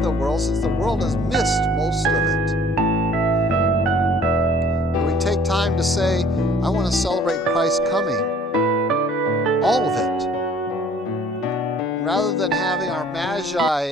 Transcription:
0.00 0.25 A1 medium
0.00 0.62 A2 medium
0.00 1.99 E3 medium
0.00 0.95 B5 medium
0.26 0.60 A1 medium
0.62 1.30 G1 medium
0.62 0.98 B2 medium
0.98 1.34 A2 medium
1.34 2.73 G#1 medium
1.34 2.73 G#2 medium
1.34 2.05 F#5 medium
2.05 3.89 E3 medium
2.05 2.73 G#4 medium
2.05 2.77 G#5 medium
2.77 3.11 A1 medium
2.77 4.21 A2 medium
2.77 3.14 A5 loud
3.13 3.47 A1 medium
3.13 3.47 E5 medium
3.49 4.17 F#1 medium
3.49 3.85 G2 medium
3.49 3.86 E5 medium
3.86 4.21 F#2 medium
3.86 4.19 F#5 medium
4.21 5.97 E1 medium
4.21 7.09 E2 medium
4.21 5.25 E5 medium
4.94 6.37 E3 medium
4.94 6.74 G4 medium
5.66 6.37 B2 medium
6.01 6.35 E1 medium
6.01 7.81 G3 medium
6.37 7.05 B1 loud
6.37 7.05 E3 medium
6.74 6.92 E4 medium
6.92 7.10 G4 soft
7.10 8.54 E2 medium
7.10 7.29 E4 medium
7.29 8.54 F#4 medium
7.46 8.49 E3 medium
7.46 8.51 D5 medium
7.83 8.54 G3 medium
8.18 8.54 B3 medium
8.54 8.89 A2 medium
8.54 9.98 E4 medium
8.54 8.89 B4 medium
8.90 9.98 D3 medium
8.90 9.07 D5 medium
9.09 9.43 B4 medium
9.26 9.62 A2 medium
9.46 9.62 A4 medium
9.61 9.98 G2 medium
9.61 11.76 F#4 medium
9.98 10.70 F#2 medium
9.98 11.38 C#4 medium
10.33 11.38 F#3 medium
10.70 11.06 G2 medium
11.05 11.42 A2 medium
11.43 11.79 B2 medium
11.43 12.50 D4 medium
11.79 12.87 D3 medium
12.15 12.83 B3 medium
12.51 12.83 D4 soft
12.51 13.57 A5 medium
12.87 13.23 C#3 medium
12.87 13.68 C#4 medium
13.23 13.68 F3 medium
13.60 13.68 B3 medium
13.60 13.68 B5 medium

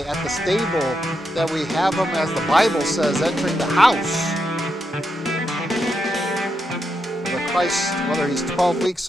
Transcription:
0.00 5.88 E3 medium
0.00 5.88 G3 medium
0.00 5.88 D4 medium
0.00 5.88 F#4 medium
0.00 5.88 A4 medium
0.00 impact medium
0.14 0.22 E3 medium
0.14 ride medium
0.27 0.36 B3 medium
0.37 0.44 G3 medium
0.37 ride medium
0.49 0.58 E3 medium
0.59 1.03 E3 medium
0.59 ride medium
0.81 ride medium
1.03 1.11 E3 medium
1.03 ride medium
1.25 ride medium
1.38 1.42 D3 medium
1.47 ride medium
1.70 snare soft
1.70 ride medium
1.92 2.00 E3 medium
1.92 ride medium
2.04 2.13 B3 medium
2.14 2.22 G3 medium
2.14 ride medium
2.27 2.36 E3 medium
2.36 2.80 E3 medium
2.36 ride medium
2.49 snare soft
2.59 snare soft
2.59 open hi-hat medium
2.81 2.89 E3 medium
2.81 ride medium
3.03 snare medium
3.03 ride medium
3.15 3.19 D3 medium
3.15 snare loud
3.15 ride medium
3.25 snare medium
3.25 ride medium
3.37 snare loud
3.37 ride medium
3.48 snare loud
3.48 ride medium
3.60 snare medium
3.60 ride medium
3.70 3.77 E3 medium
3.70 ride medium
3.82 3.91 B3 medium
3.92 4.00 G3 medium
3.92 ride medium
4.04 4.13 E3 medium
4.14 4.58 E3 medium
4.14 ride medium
4.36 ride medium
4.59 4.66 E3 medium
4.59 ride medium
4.81 ride medium
4.93 4.97 D3 medium
5.03 ride medium
5.26 5.37 E4 medium
5.26 snare soft
5.26 ride medium
5.38 5.42 B3 medium
5.48 5.59 D3 medium
5.48 ride medium
5.60 5.63 E3 medium
5.70 5.75 A3 medium
5.70 snare medium
5.70 ride medium
5.76 snare medium
5.76 ride medium
5.82 5.91 B3 medium
5.82 snare medium
5.82 ride medium
5.87 snare medium
5.87 ride medium
5.92 8.87 F3 medium
5.92 6.36 G3 medium
5.92 8.87 A#3 medium
5.92 8.87 C4 medium
5.92 8.87 G4 medium
5.92 8.87 A4 medium
5.92 ride medium
6.04 snare soft
6.14 snare soft
6.14 open hi-hat medium
6.37 6.44 G3 medium
6.37 ride medium
6.59 ride medium
6.71 6.75 F3 medium
6.71 ride soft
6.82 ride medium
7.04 ride medium
7.26 7.33 G3 medium
7.26 ride medium
7.38 7.47 D4 medium
7.48 7.55 A#3 medium
7.48 ride medium
7.60 7.69 G3 medium
7.70 8.13 G3 medium
7.70 ride medium
7.92 ride medium
8.14 8.22 G3 medium
8.14 ride medium
8.37 ride medium
8.49 8.53 F3 medium
8.59 ride medium
8.81 snare medium
8.81 ride medium

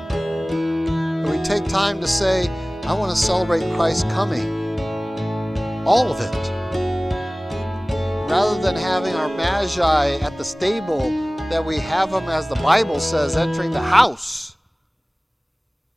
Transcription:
0.00 1.26 G#3 medium
0.00 0.18 C#4 medium
0.00 0.87 E4 medium
0.10 0.42 E2 medium
0.10 2.82 E2 medium
0.10 0.51 G#4 medium
0.10 kick loud
0.48 0.81 E2 medium
0.48 1.64 B3 soft
0.48 1.30 E4 medium
0.87 1.28 E3 medium
0.87 4.00 E4 medium
0.87 kick medium
1.26 1.58 E2 medium
1.26 2.03 G#3 medium
1.26 1.64 F#4 medium
1.65 1.98 E2 medium
1.65 2.41 B3 medium
1.65 2.40 G#4 medium
1.65 kick medium
2.04 2.68 B1 medium
2.04 2.90 G#3 medium
2.42 2.90 B3 medium
2.42 kick medium
2.83 3.47 A1 medium
2.83 3.21 A2 medium
3.22 6.33 A2 medium
3.22 3.60 A4 medium
3.22 kick medium
3.60 3.99 A1 medium
3.60 4.77 C#4 medium
3.60 4.36 F#4 medium
3.99 4.31 A2 medium
3.99 5.94 E4 medium
3.99 kick medium
4.37 5.02 A1 medium
4.37 5.17 A3 medium
4.37 4.74 E4 medium
4.78 5.56 C#4 medium
4.78 5.51 E4 medium
4.78 kick medium
5.16 5.48 A1 medium
5.16 7.50 A3 medium
5.55 5.87 A1 medium
5.55 6.72 C#4 medium
5.55 kick medium
5.94 6.26 G#1 medium
5.94 7.10 E4 medium
6.32 6.65 F#1 medium
6.32 9.44 F#3 medium
6.32 6.74 A4 medium
6.32 kick loud
6.71 7.03 F#1 medium
6.71 7.89 C#4 medium
6.71 7.51 F#4 medium
7.10 7.42 F#2 medium
7.10 9.05 E4 medium
7.10 kick medium
7.50 7.82 F#1 medium
7.50 8.27 A3 medium
7.50 7.62 G#4 medium
7.89 8.21 F#1 medium
7.89 8.66 C#4 medium
7.89 8.26 A4 medium
7.89 kick medium
8.27 8.91 E1 medium
8.27 9.52 A3 medium
8.27 9.09 F#4 medium
8.66 9.82 C#4 medium
8.66 kick loud
9.05 9.86 E4 medium
9.10 9.44 G#4 medium
9.43 9.76 C#2 medium
9.43 12.55 C#3 medium
9.43 kick loud
9.47 9.86 G#4 medium
9.82 10.14 C#2 medium
9.82 10.99 D#4 medium
9.87 10.25 E4 medium
10.22 10.54 C#3 medium
10.22 kick loud
10.26 11.03 C#4 medium
10.61 11.25 C#2 medium
10.61 11.38 G#3 medium
11.00 11.76 D#4 medium
11.00 12.14 D#4 medium
11.00 kick medium
11.38 11.71 C#2 medium
11.38 13.72 G#3 medium
11.77 12.16 C#2 medium
11.77 12.63 D#4 medium
11.77 kick medium
12.16 12.48 B1 medium
12.16 13.33 E4 medium
12.55 12.87 E2 medium
12.55 14.05 E2 medium
12.55 kick loud
12.59 12.94 G#4 medium
12.94 13.26 E2 medium
12.94 14.05 B3 medium
12.98 13.76 E4 medium
13.33 13.74 E3 medium
13.33 14.05 E4 medium
13.33 kick medium
13.72 14.04 E2 medium
13.72 14.05 G#3 soft
13.72 14.05 F#4 medium

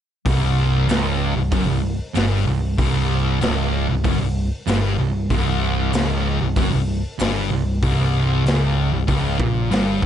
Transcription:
0.26 0.85 C1 loud
0.26 0.88 C2 loud
0.26 kick loud
0.26 open hi-hat medium
0.89 1.33 C#1 medium
0.89 1.35 C#2 loud
0.89 snare loud
0.89 open hi-hat medium
1.37 1.51 C1 medium
1.37 1.52 C2 medium
1.52 1.66 F#1 medium
1.52 1.67 F#2 loud
1.52 kick loud
1.52 open hi-hat medium
1.69 1.98 C1 medium
1.69 1.93 C2 medium
2.15 2.45 G1 medium
2.15 2.46 G2 loud
2.15 snare loud
2.15 open hi-hat medium
2.47 2.76 C1 medium
2.47 2.72 C2 medium
2.78 3.37 C1 loud
2.78 3.40 C2 loud
2.78 kick loud
2.78 open hi-hat medium
3.41 3.86 C#1 loud
3.41 3.87 C#2 loud
3.41 snare loud
3.41 open hi-hat medium
3.89 4.04 C1 medium
3.89 4.05 C2 medium
4.04 4.19 F#1 medium
4.04 4.19 F#2 loud
4.04 kick loud
4.04 open hi-hat medium
4.21 4.50 C1 medium
4.21 4.46 C2 medium
4.67 4.97 G1 medium
4.67 4.98 G2 loud
4.67 snare loud
4.67 open hi-hat medium
4.98 5.28 C1 medium
4.98 5.24 C2 medium
5.30 5.89 C1 loud
5.30 5.92 C2 loud
5.30 kick loud
5.30 open hi-hat medium
5.93 6.37 C#1 loud
5.93 6.40 C#2 loud
5.93 snare loud
5.93 open hi-hat medium
6.41 6.55 C1 medium
6.41 6.56 C2 medium
6.56 6.71 F#1 medium
6.56 6.72 F#2 loud
6.56 kick loud
6.56 open hi-hat medium
6.73 7.02 C1 medium
6.73 6.98 C2 medium
7.19 7.49 G1 loud
7.19 7.50 G2 medium
7.19 snare loud
7.19 open hi-hat medium
7.51 7.80 C1 medium
7.51 7.77 C2 medium
7.82 8.41 C1 medium
7.82 8.44 C2 loud
7.82 kick loud
7.82 open hi-hat medium
8.46 8.89 C#1 medium
8.46 8.92 C#2 loud
8.46 snare loud
8.46 open hi-hat medium
8.93 9.07 C1 medium
8.93 9.07 C2 medium
9.07 9.38 C#1 loud
9.07 9.38 C#2 loud
9.07 kick loud
9.07 open hi-hat medium
9.39 9.69 A#1 medium
9.39 9.70 A#2 loud
9.39 kick loud
9.71 10.00 G1 medium
9.71 10.02 G2 loud
9.71 snare loud
9.71 open hi-hat medium
10.02 10.06 G#1 medium
10.02 10.06 G#2 medium
10.02 kick loud

